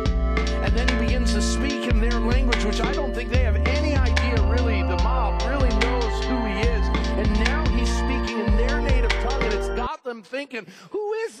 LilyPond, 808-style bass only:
\new Staff \with { instrumentName = "808-style bass" } { \clef bass \time 4/4 \key bes \lydian \tempo 4 = 146 bes,,4. bes,,4 bes,,4. | r8 g,,4 g,,2~ g,,8 | d,4. d,8. c,16 d,4. | a,,4. a,,2~ a,,8 |
bes,,4. bes,,4 bes,,4. | r8 g,,4 g,,2~ g,,8 | }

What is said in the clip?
And then he begins to speak in their language, which I don't think they have any idea really, the mob really knows who he is. And now he's speaking in their native tongue and it's got them thinking, who is